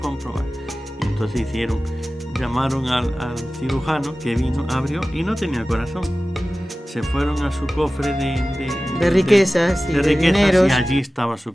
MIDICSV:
0, 0, Header, 1, 7, 480
1, 0, Start_track
1, 0, Key_signature, -6, "minor"
1, 0, Tempo, 666667
1, 1216, Time_signature, 4, 2, 24, 8
1, 7911, End_track
2, 0, Start_track
2, 0, Title_t, "Mandolin"
2, 0, Program_c, 0, 25
2, 5060, Note_on_c, 0, 73, 87
2, 5778, Note_on_c, 0, 77, 87
2, 5799, Note_off_c, 0, 73, 0
2, 6014, Note_off_c, 0, 77, 0
2, 6022, Note_on_c, 0, 77, 94
2, 6251, Note_on_c, 0, 73, 90
2, 6266, Note_off_c, 0, 77, 0
2, 6446, Note_on_c, 0, 77, 60
2, 6449, Note_off_c, 0, 73, 0
2, 6496, Note_off_c, 0, 77, 0
2, 6499, Note_on_c, 0, 75, 81
2, 6978, Note_on_c, 0, 77, 107
2, 6992, Note_off_c, 0, 75, 0
2, 7696, Note_off_c, 0, 77, 0
2, 7699, Note_on_c, 0, 80, 91
2, 7911, Note_off_c, 0, 80, 0
2, 7911, End_track
3, 0, Start_track
3, 0, Title_t, "Synth texture"
3, 0, Program_c, 1, 99
3, 0, Note_on_c, 1, 70, 79
3, 0, Note_on_c, 1, 82, 73
3, 7911, Note_off_c, 1, 70, 0
3, 7911, Note_off_c, 1, 82, 0
3, 7911, End_track
4, 0, Start_track
4, 0, Title_t, "String quartet"
4, 0, Program_c, 2, 48
4, 5056, Note_on_c, 2, 49, 75
4, 5057, Note_on_c, 2, 65, 91
4, 5058, Note_on_c, 2, 53, 70
4, 5058, Note_on_c, 2, 56, 68
4, 6958, Note_off_c, 2, 56, 0
4, 6973, Note_on_c, 2, 58, 70
4, 7911, Note_off_c, 2, 49, 0
4, 7911, Note_off_c, 2, 53, 0
4, 7911, Note_off_c, 2, 58, 0
4, 7911, Note_off_c, 2, 65, 0
4, 7911, End_track
5, 0, Start_track
5, 0, Title_t, "Nylon-string guitar"
5, 0, Program_c, 3, 24
5, 0, Note_on_c, 3, 49, 72
5, 0, Note_on_c, 3, 53, 62
5, 0, Note_on_c, 3, 56, 52
5, 0, Note_on_c, 3, 68, 50
5, 244, Note_off_c, 3, 49, 0
5, 253, Note_on_c, 3, 49, 83
5, 483, Note_off_c, 3, 68, 0
5, 492, Note_on_c, 3, 68, 69
5, 730, Note_off_c, 3, 53, 0
5, 733, Note_on_c, 3, 53, 66
5, 965, Note_off_c, 3, 56, 0
5, 974, Note_on_c, 3, 56, 56
5, 1214, Note_off_c, 3, 49, 0
5, 1217, Note_on_c, 3, 51, 77
5, 1262, Note_off_c, 3, 68, 0
5, 1263, Note_off_c, 3, 56, 0
5, 1451, Note_on_c, 3, 58, 53
5, 1692, Note_off_c, 3, 53, 0
5, 1695, Note_on_c, 3, 54, 67
5, 2169, Note_off_c, 3, 51, 0
5, 2177, Note_on_c, 3, 51, 79
5, 2415, Note_on_c, 3, 65, 63
5, 2647, Note_off_c, 3, 54, 0
5, 2656, Note_on_c, 3, 54, 68
5, 2889, Note_off_c, 3, 58, 0
5, 2898, Note_on_c, 3, 58, 60
5, 3129, Note_off_c, 3, 51, 0
5, 3138, Note_on_c, 3, 51, 81
5, 3365, Note_off_c, 3, 58, 0
5, 3373, Note_on_c, 3, 58, 54
5, 3616, Note_off_c, 3, 54, 0
5, 4089, Note_off_c, 3, 51, 0
5, 4098, Note_on_c, 3, 51, 80
5, 4335, Note_off_c, 3, 65, 0
5, 4338, Note_on_c, 3, 65, 68
5, 4575, Note_on_c, 3, 54, 64
5, 4804, Note_off_c, 3, 58, 0
5, 4812, Note_on_c, 3, 58, 60
5, 5052, Note_off_c, 3, 51, 0
5, 5054, Note_on_c, 3, 49, 70
5, 5102, Note_off_c, 3, 58, 0
5, 5104, Note_off_c, 3, 54, 0
5, 5294, Note_on_c, 3, 56, 52
5, 5533, Note_on_c, 3, 53, 67
5, 6004, Note_off_c, 3, 49, 0
5, 6012, Note_on_c, 3, 49, 84
5, 6249, Note_off_c, 3, 65, 0
5, 6251, Note_on_c, 3, 68, 63
5, 6488, Note_off_c, 3, 53, 0
5, 6490, Note_on_c, 3, 53, 69
5, 6721, Note_off_c, 3, 56, 0
5, 6730, Note_on_c, 3, 56, 57
5, 6963, Note_off_c, 3, 49, 0
5, 6972, Note_on_c, 3, 49, 76
5, 7206, Note_off_c, 3, 56, 0
5, 7215, Note_on_c, 3, 56, 54
5, 7450, Note_off_c, 3, 53, 0
5, 7453, Note_on_c, 3, 53, 69
5, 7911, Note_off_c, 3, 49, 0
5, 7911, Note_off_c, 3, 53, 0
5, 7911, Note_off_c, 3, 56, 0
5, 7911, Note_off_c, 3, 68, 0
5, 7911, End_track
6, 0, Start_track
6, 0, Title_t, "Upright bass"
6, 0, Program_c, 4, 32
6, 0, Note_on_c, 4, 37, 88
6, 681, Note_off_c, 4, 37, 0
6, 736, Note_on_c, 4, 32, 88
6, 906, Note_off_c, 4, 32, 0
6, 976, Note_on_c, 4, 37, 80
6, 1146, Note_off_c, 4, 37, 0
6, 1217, Note_on_c, 4, 39, 94
6, 3080, Note_off_c, 4, 39, 0
6, 3140, Note_on_c, 4, 39, 99
6, 4335, Note_off_c, 4, 39, 0
6, 4340, Note_on_c, 4, 41, 75
6, 4762, Note_off_c, 4, 41, 0
6, 5060, Note_on_c, 4, 37, 91
6, 6922, Note_off_c, 4, 37, 0
6, 6977, Note_on_c, 4, 37, 101
6, 7911, Note_off_c, 4, 37, 0
6, 7911, End_track
7, 0, Start_track
7, 0, Title_t, "Drums"
7, 22, Note_on_c, 9, 82, 70
7, 94, Note_off_c, 9, 82, 0
7, 145, Note_on_c, 9, 82, 30
7, 217, Note_off_c, 9, 82, 0
7, 256, Note_on_c, 9, 36, 99
7, 265, Note_on_c, 9, 82, 42
7, 328, Note_off_c, 9, 36, 0
7, 337, Note_off_c, 9, 82, 0
7, 385, Note_on_c, 9, 82, 20
7, 457, Note_off_c, 9, 82, 0
7, 494, Note_on_c, 9, 37, 32
7, 501, Note_on_c, 9, 82, 76
7, 566, Note_off_c, 9, 37, 0
7, 573, Note_off_c, 9, 82, 0
7, 620, Note_on_c, 9, 82, 35
7, 692, Note_off_c, 9, 82, 0
7, 733, Note_on_c, 9, 37, 93
7, 736, Note_on_c, 9, 36, 91
7, 739, Note_on_c, 9, 82, 41
7, 805, Note_off_c, 9, 37, 0
7, 808, Note_off_c, 9, 36, 0
7, 811, Note_off_c, 9, 82, 0
7, 862, Note_on_c, 9, 82, 21
7, 934, Note_off_c, 9, 82, 0
7, 981, Note_on_c, 9, 82, 72
7, 1053, Note_off_c, 9, 82, 0
7, 1100, Note_on_c, 9, 82, 28
7, 1172, Note_off_c, 9, 82, 0
7, 1215, Note_on_c, 9, 36, 94
7, 1222, Note_on_c, 9, 82, 42
7, 1287, Note_off_c, 9, 36, 0
7, 1294, Note_off_c, 9, 82, 0
7, 1340, Note_on_c, 9, 82, 22
7, 1412, Note_off_c, 9, 82, 0
7, 1462, Note_on_c, 9, 82, 72
7, 1534, Note_off_c, 9, 82, 0
7, 1585, Note_on_c, 9, 82, 31
7, 1657, Note_off_c, 9, 82, 0
7, 1696, Note_on_c, 9, 36, 101
7, 1696, Note_on_c, 9, 37, 88
7, 1703, Note_on_c, 9, 82, 41
7, 1768, Note_off_c, 9, 36, 0
7, 1768, Note_off_c, 9, 37, 0
7, 1775, Note_off_c, 9, 82, 0
7, 1824, Note_on_c, 9, 82, 18
7, 1896, Note_off_c, 9, 82, 0
7, 1944, Note_on_c, 9, 82, 73
7, 2016, Note_off_c, 9, 82, 0
7, 2068, Note_on_c, 9, 82, 31
7, 2140, Note_off_c, 9, 82, 0
7, 2177, Note_on_c, 9, 36, 98
7, 2187, Note_on_c, 9, 82, 41
7, 2249, Note_off_c, 9, 36, 0
7, 2259, Note_off_c, 9, 82, 0
7, 2307, Note_on_c, 9, 82, 20
7, 2379, Note_off_c, 9, 82, 0
7, 2427, Note_on_c, 9, 82, 78
7, 2499, Note_off_c, 9, 82, 0
7, 2548, Note_on_c, 9, 82, 33
7, 2620, Note_off_c, 9, 82, 0
7, 2658, Note_on_c, 9, 36, 99
7, 2661, Note_on_c, 9, 37, 99
7, 2668, Note_on_c, 9, 82, 41
7, 2730, Note_off_c, 9, 36, 0
7, 2733, Note_off_c, 9, 37, 0
7, 2740, Note_off_c, 9, 82, 0
7, 2788, Note_on_c, 9, 82, 21
7, 2860, Note_off_c, 9, 82, 0
7, 2905, Note_on_c, 9, 82, 77
7, 2977, Note_off_c, 9, 82, 0
7, 3027, Note_on_c, 9, 82, 31
7, 3099, Note_off_c, 9, 82, 0
7, 3139, Note_on_c, 9, 36, 88
7, 3147, Note_on_c, 9, 82, 43
7, 3211, Note_off_c, 9, 36, 0
7, 3219, Note_off_c, 9, 82, 0
7, 3266, Note_on_c, 9, 82, 20
7, 3338, Note_off_c, 9, 82, 0
7, 3385, Note_on_c, 9, 82, 69
7, 3457, Note_off_c, 9, 82, 0
7, 3505, Note_on_c, 9, 82, 33
7, 3577, Note_off_c, 9, 82, 0
7, 3619, Note_on_c, 9, 36, 90
7, 3619, Note_on_c, 9, 37, 88
7, 3625, Note_on_c, 9, 82, 43
7, 3691, Note_off_c, 9, 36, 0
7, 3691, Note_off_c, 9, 37, 0
7, 3697, Note_off_c, 9, 82, 0
7, 3867, Note_on_c, 9, 82, 75
7, 3939, Note_off_c, 9, 82, 0
7, 3989, Note_on_c, 9, 82, 30
7, 4061, Note_off_c, 9, 82, 0
7, 4099, Note_on_c, 9, 36, 99
7, 4107, Note_on_c, 9, 82, 45
7, 4171, Note_off_c, 9, 36, 0
7, 4179, Note_off_c, 9, 82, 0
7, 4223, Note_on_c, 9, 82, 20
7, 4295, Note_off_c, 9, 82, 0
7, 4341, Note_on_c, 9, 37, 27
7, 4348, Note_on_c, 9, 82, 79
7, 4413, Note_off_c, 9, 37, 0
7, 4420, Note_off_c, 9, 82, 0
7, 4579, Note_on_c, 9, 36, 95
7, 4579, Note_on_c, 9, 37, 93
7, 4586, Note_on_c, 9, 82, 41
7, 4651, Note_off_c, 9, 36, 0
7, 4651, Note_off_c, 9, 37, 0
7, 4658, Note_off_c, 9, 82, 0
7, 4707, Note_on_c, 9, 82, 22
7, 4779, Note_off_c, 9, 82, 0
7, 4824, Note_on_c, 9, 82, 80
7, 4896, Note_off_c, 9, 82, 0
7, 4945, Note_on_c, 9, 82, 31
7, 5017, Note_off_c, 9, 82, 0
7, 5059, Note_on_c, 9, 36, 99
7, 5062, Note_on_c, 9, 82, 43
7, 5131, Note_off_c, 9, 36, 0
7, 5134, Note_off_c, 9, 82, 0
7, 5181, Note_on_c, 9, 82, 21
7, 5253, Note_off_c, 9, 82, 0
7, 5303, Note_on_c, 9, 82, 68
7, 5375, Note_off_c, 9, 82, 0
7, 5421, Note_on_c, 9, 82, 30
7, 5493, Note_off_c, 9, 82, 0
7, 5537, Note_on_c, 9, 37, 88
7, 5538, Note_on_c, 9, 36, 97
7, 5544, Note_on_c, 9, 82, 42
7, 5609, Note_off_c, 9, 37, 0
7, 5610, Note_off_c, 9, 36, 0
7, 5616, Note_off_c, 9, 82, 0
7, 5663, Note_on_c, 9, 82, 18
7, 5735, Note_off_c, 9, 82, 0
7, 5782, Note_on_c, 9, 82, 70
7, 5854, Note_off_c, 9, 82, 0
7, 5903, Note_on_c, 9, 82, 31
7, 5975, Note_off_c, 9, 82, 0
7, 6017, Note_on_c, 9, 36, 100
7, 6022, Note_on_c, 9, 82, 38
7, 6089, Note_off_c, 9, 36, 0
7, 6094, Note_off_c, 9, 82, 0
7, 6146, Note_on_c, 9, 82, 21
7, 6218, Note_off_c, 9, 82, 0
7, 6265, Note_on_c, 9, 82, 80
7, 6337, Note_off_c, 9, 82, 0
7, 6386, Note_on_c, 9, 82, 33
7, 6458, Note_off_c, 9, 82, 0
7, 6496, Note_on_c, 9, 36, 102
7, 6498, Note_on_c, 9, 37, 90
7, 6504, Note_on_c, 9, 82, 42
7, 6568, Note_off_c, 9, 36, 0
7, 6570, Note_off_c, 9, 37, 0
7, 6576, Note_off_c, 9, 82, 0
7, 6626, Note_on_c, 9, 82, 22
7, 6698, Note_off_c, 9, 82, 0
7, 6742, Note_on_c, 9, 82, 75
7, 6814, Note_off_c, 9, 82, 0
7, 6862, Note_on_c, 9, 82, 29
7, 6934, Note_off_c, 9, 82, 0
7, 6975, Note_on_c, 9, 36, 85
7, 6981, Note_on_c, 9, 82, 39
7, 7047, Note_off_c, 9, 36, 0
7, 7053, Note_off_c, 9, 82, 0
7, 7105, Note_on_c, 9, 82, 21
7, 7177, Note_off_c, 9, 82, 0
7, 7222, Note_on_c, 9, 82, 68
7, 7294, Note_off_c, 9, 82, 0
7, 7342, Note_on_c, 9, 82, 29
7, 7414, Note_off_c, 9, 82, 0
7, 7453, Note_on_c, 9, 37, 82
7, 7456, Note_on_c, 9, 36, 90
7, 7460, Note_on_c, 9, 82, 40
7, 7525, Note_off_c, 9, 37, 0
7, 7528, Note_off_c, 9, 36, 0
7, 7532, Note_off_c, 9, 82, 0
7, 7699, Note_on_c, 9, 82, 67
7, 7771, Note_off_c, 9, 82, 0
7, 7821, Note_on_c, 9, 82, 29
7, 7893, Note_off_c, 9, 82, 0
7, 7911, End_track
0, 0, End_of_file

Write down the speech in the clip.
comprobar. Y entonces hicieron, llamaron al, cirujano que vino, abrió y no tenía corazón. Se fueron a su cofre de, de, riquezas y de, riquezas y allí estaba su